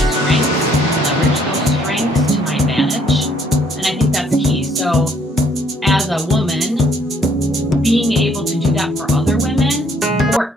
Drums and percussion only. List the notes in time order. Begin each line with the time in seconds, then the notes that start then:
0.12 shaker
0.30 low conga
0.43 shaker
0.61 shaker
0.74 low conga, shaker
0.92 shaker
1.05 shaker
1.23 low conga, shaker
1.36 shaker
1.54 shaker
1.66 low conga, shaker
1.84 shaker
1.97 shaker
2.16 low conga, shaker
2.28 shaker
2.46 shaker
2.59 low conga, shaker
2.90 shaker
3.08 low conga, shaker
3.21 shaker
3.39 shaker
3.52 low conga, shaker
3.70 shaker
3.83 shaker
4.01 low conga, shaker
4.14 shaker
4.32 shaker
4.45 low conga, shaker
4.63 shaker
4.76 shaker
4.94 low conga, shaker
5.07 shaker
5.38 low conga, shaker
5.56 shaker
5.69 shaker
5.87 low conga, shaker
6.00 shaker
6.18 shaker
6.30 low conga, shaker
6.48 shaker
6.61 shaker
6.79 low conga, shaker
6.92 shaker
7.10 shaker
7.23 low conga, shaker
7.41 shaker
7.54 shaker
7.72 low conga
7.85 shaker
8.03 shaker
8.16 low conga, shaker
8.34 shaker
8.47 shaker
8.65 low conga, shaker
8.78 shaker
8.96 shaker
9.09 low conga, shaker
9.27 shaker
9.40 shaker
9.58 low conga, shaker
9.71 shaker
9.89 shaker
10.01 shaker
10.19 low conga
10.32 shaker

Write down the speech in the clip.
strengths and leverage those strengths to my advantage. And I think that's key. So, as a woman, being able to do that for other women or